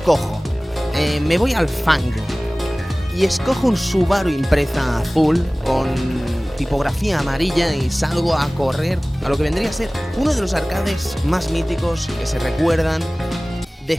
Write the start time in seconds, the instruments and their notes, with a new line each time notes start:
Already playing: wobble bass G#1
0.03 closed hi-hat, tambourine
0.15 slap bass G#1, clav D#4 F4 G#4 C5, cross-stick, closed hi-hat, tambourine
0.33 closed hi-hat, tambourine
0.45 wobble bass A#1, kick, closed hi-hat, tambourine
0.64 tambourine
0.76 clav C#4 F4 G#4 C5, closed hi-hat, tambourine
0.94 slap bass D#2, clav C#4 F4 G#4 C5, tambourine
1.06 analog synth lead C#5, snare, closed hi-hat, tambourine
1.25 wobble bass C#2, analog synth lead C#5, tambourine
1.37 kick, closed hi-hat, tambourine
1.56 wobble bass A#1, tambourine
1.68 closed hi-hat, tambourine
1.86 tambourine
1.98 slap bass G#1, analog synth lead C#5, kick, closed hi-hat, tambourine
2.17 analog synth lead D#5, closed hi-hat, tambourine
2.29 wobble bass A#1, analog synth lead D#5, snare, closed hi-hat, tambourine
2.48 analog synth lead D#5
2.59 clav C#4 F4 G#4 C5, cross-stick, closed hi-hat, tambourine
2.78 slap bass F2, closed hi-hat, tambourine
2.90 analog synth lead D#5, kick, closed hi-hat, tambourine
3.09 tambourine
3.20 clav C#4 F4 G#4 C5, analog synth lead D#5, cross-stick, closed hi-hat, tambourine
3.39 slap bass A#1, clav C#4 F4 G#4 C#5, analog synth lead D#5, tambourine
3.52 snare, closed hi-hat, tambourine
3.70 analog synth lead C#5, tambourine
3.82 closed hi-hat, tambourine
4.01 wobble bass A#1, kick, tambourine
4.13 closed hi-hat, tambourine
4.32 tambourine
4.43 clav C#4 F4 G#4 C5, kick, closed hi-hat, tambourine
4.62 wobble bass A#1, closed hi-hat, tambourine
4.74 snare, closed hi-hat, tambourine
5.05 slap bass A#1, cross-stick, closed hi-hat, tambourine
5.09 cross-stick
5.14 cross-stick
5.19 cross-stick
5.24 cross-stick, closed hi-hat, tambourine
5.27 cross-stick
5.30 cross-stick
5.32 wobble bass F1, kick, cross-stick, closed hi-hat, tambourine
5.55 tambourine
5.66 clav D#4 F4 G#4 C5, closed hi-hat, tambourine
5.84 slap bass A#1, clav D#4 F4 G#4 C5, tambourine
5.97 snare, closed hi-hat, tambourine
6.15 wobble bass G#1, tambourine
6.27 kick, closed hi-hat, tambourine
6.46 wobble bass F1, tambourine
6.58 closed hi-hat, tambourine
6.78 tambourine
6.88 slap bass D#1, kick, closed hi-hat, tambourine
7.07 closed hi-hat, tambourine
7.19 wobble bass F1, snare, closed hi-hat, tambourine
7.50 clav D#4 F4 G#4 C5, cross-stick, closed hi-hat, tambourine
7.68 slap bass C2, closed hi-hat, tambourine
7.80 kick, closed hi-hat, tambourine
7.99 tambourine
8.11 clav D#4 F4 G#4 C5, cross-stick, closed hi-hat, tambourine
8.29 slap bass F1, clav D#4 F4 G#4 C5, kick, tambourine
8.42 snare, closed hi-hat, tambourine
8.60 tambourine
8.72 closed hi-hat, tambourine
8.91 slap bass F1, kick, tambourine
9.03 closed hi-hat, tambourine
9.22 wobble bass F1, snare, tambourine
9.33 kick, closed hi-hat, tambourine
9.52 clav D#4 F4 G#4 C5, closed hi-hat, tambourine
9.64 wobble bass D#1, snare, closed hi-hat, tambourine
9.83 closed hi-hat, tambourine
9.89 closed hi-hat
9.94 slap bass F2, clav D#4 F4 G#4 C5, cross-stick, closed hi-hat, tambourine
10.04 closed hi-hat
10.13 wobble bass F1, closed hi-hat, tambourine
10.25 wobble bass A#1, kick, closed hi-hat, tambourine
10.44 tambourine
10.55 clav C#4 F4 G#4 C5, closed hi-hat, tambourine
10.74 slap bass D#2, clav C#4 F4 G#4 C5, tambourine
10.86 analog synth lead C#5, snare, closed hi-hat, tambourine
11.05 wobble bass C#2, analog synth lead C#5, tambourine
11.17 kick, closed hi-hat, tambourine
11.35 wobble bass A#1, tambourine
11.48 closed hi-hat, tambourine
11.67 tambourine
11.78 slap bass G#1, analog synth lead C#5, kick, closed hi-hat, tambourine
11.96 analog synth lead D#5, closed hi-hat, tambourine
12.08 wobble bass A#1, analog synth lead D#5, snare, closed hi-hat, tambourine
12.27 analog synth lead D#5
12.39 clav C#4 F4 G#4 C5, cross-stick, closed hi-hat, tambourine
12.58 slap bass F2, closed hi-hat, tambourine
12.70 kick, closed hi-hat, tambourine
12.89 tambourine
13.01 clav C#4 F4 G#4 C5, cross-stick, closed hi-hat, tambourine
13.19 slap bass A#1, clav C#4 F4 G#4 C5, tambourine
13.31 analog synth lead F5, snare, closed hi-hat, tambourine
13.50 tambourine